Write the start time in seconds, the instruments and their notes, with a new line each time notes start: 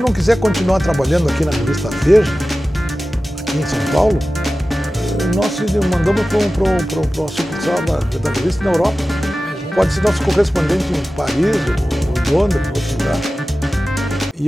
Already playing: ambient pad G3 D4 F4 A4 A#4
0.07 picked electric bass G1, kick, closed hi-hat
0.20 kick, closed hi-hat
0.32 closed hi-hat
0.45 transistor combo organ A#3, closed hi-hat
0.55 snare, clap, closed hi-hat
0.69 kick, closed hi-hat
0.80 transistor combo organ G3, kick, closed hi-hat
0.94 transistor combo organ G3, closed hi-hat
1.04 picked electric bass D2, closed hi-hat, open hi-hat
1.18 closed hi-hat
1.28 transistor combo organ A#3, snare, closed hi-hat
1.43 closed hi-hat
1.53 picked electric bass G1, snare, clap, closed hi-hat
1.67 transistor combo organ F3, closed hi-hat
1.77 closed hi-hat
1.91 transistor combo organ F3, snare, closed hi-hat
2.02 picked electric bass D2, transistor combo organ D3, ambient pad D4 C5 E5 F5, kick, closed hi-hat
2.16 transistor combo organ G3, closed hi-hat
2.25 transistor combo organ F3, snare, closed hi-hat
2.40 transistor combo organ C3, snare, closed hi-hat
2.50 snare, clap, closed hi-hat
2.64 kick, closed hi-hat
2.75 transistor combo organ F3, kick, closed hi-hat
2.89 transistor combo organ D3, closed hi-hat
2.99 closed hi-hat
3.13 kick, closed hi-hat
3.24 closed hi-hat
3.38 closed hi-hat
3.48 snare, clap, closed hi-hat
3.62 transistor combo organ D3, closed hi-hat
3.72 snare, closed hi-hat
3.80 snare, closed hi-hat
3.86 transistor combo organ F3, snare, closed hi-hat
3.92 snare, closed hi-hat
3.97 picked electric bass D2, kick, closed hi-hat
4.10 kick, closed hi-hat
4.21 closed hi-hat
4.35 transistor combo organ F3, closed hi-hat
4.46 snare, clap, closed hi-hat
4.60 kick, closed hi-hat
4.71 transistor combo organ D3, snare, closed hi-hat
4.84 transistor combo organ D3, closed hi-hat
4.94 picked electric bass A1, closed hi-hat, open hi-hat
5.08 closed hi-hat
5.19 transistor combo organ G3, closed hi-hat
5.33 closed hi-hat
5.43 snare, clap, closed hi-hat
5.57 transistor combo organ D3, closed hi-hat
5.68 picked electric bass D2, closed hi-hat
5.81 transistor combo organ D3, snare, closed hi-hat
5.92 picked electric bass G1, transistor combo organ G3, ambient pad G3 F4 A4 A#4, kick, closed hi-hat
6.06 transistor combo organ C4, closed hi-hat
6.16 transistor combo organ A#3, snare, closed hi-hat
6.30 transistor combo organ F3, snare, closed hi-hat
6.41 snare, clap, closed hi-hat
6.55 kick, closed hi-hat
6.65 transistor combo organ A#3, kick, closed hi-hat
6.79 transistor combo organ G3, closed hi-hat
6.90 closed hi-hat
7.03 kick, closed hi-hat
7.14 closed hi-hat
7.28 closed hi-hat
7.38 snare, clap, closed hi-hat
7.52 transistor combo organ G3, closed hi-hat
7.63 snare, closed hi-hat
7.77 transistor combo organ A#3, closed hi-hat
7.87 picked electric bass G1, kick, closed hi-hat
8.01 kick, closed hi-hat
8.12 closed hi-hat
8.25 transistor combo organ A#3, closed hi-hat
8.36 snare, clap, closed hi-hat
8.50 kick, closed hi-hat
8.61 transistor combo organ G3
8.74 transistor combo organ G3, closed hi-hat
8.84 picked electric bass D2, snare, closed hi-hat, swell
8.98 snare, closed hi-hat
9.09 transistor combo organ F3, snare, closed hi-hat
9.23 transistor combo organ G3, snare, closed hi-hat
9.34 transistor combo organ D4
9.47 transistor combo organ D4
9.72 transistor combo organ G3
9.82 picked electric bass D2, transistor combo organ D3, ambient pad D4 A4 C5 E5 F5, kick, closed hi-hat, sub drop
9.96 transistor combo organ G3, closed hi-hat
10.07 transistor combo organ F3, snare, closed hi-hat
10.20 transistor combo organ C3, snare, closed hi-hat
10.31 snare, clap, closed hi-hat
10.45 kick, closed hi-hat
10.56 transistor combo organ F3, snare, closed hi-hat
10.69 transistor combo organ D3, snare, closed hi-hat
10.80 snare, closed hi-hat
10.94 snare, closed hi-hat
11.04 closed hi-hat
11.18 closed hi-hat
11.28 snare, clap, closed hi-hat
11.43 transistor combo organ D3, closed hi-hat
11.53 snare, closed hi-hat
11.67 transistor combo organ F3, kick, closed hi-hat
11.77 picked electric bass D2, kick, closed hi-hat
11.91 snare, closed hi-hat
12.02 kick, closed hi-hat
12.15 transistor combo organ F3, kick, closed hi-hat
12.26 snare, clap, closed hi-hat
12.40 kick, closed hi-hat
12.51 transistor combo organ D3, kick, closed hi-hat
12.64 transistor combo organ D3, closed hi-hat
12.75 picked electric bass A1, closed hi-hat, open hi-hat
12.89 closed hi-hat
12.99 transistor combo organ G3, snare, closed hi-hat
13.13 snare, closed hi-hat
13.24 snare, clap, closed hi-hat
13.38 transistor combo organ D3, closed hi-hat
13.48 picked electric bass D2, closed hi-hat
13.62 transistor combo organ D3, snare, closed hi-hat
13.72 picked electric bass G1, transistor combo organ G3, ambient pad G3 F4 A4 A#4, kick, closed hi-hat
13.87 transistor combo organ C4, closed hi-hat
13.97 transistor combo organ A#3, snare, closed hi-hat
14.11 transistor combo organ F3, snare, closed hi-hat
14.21 snare, clap, closed hi-hat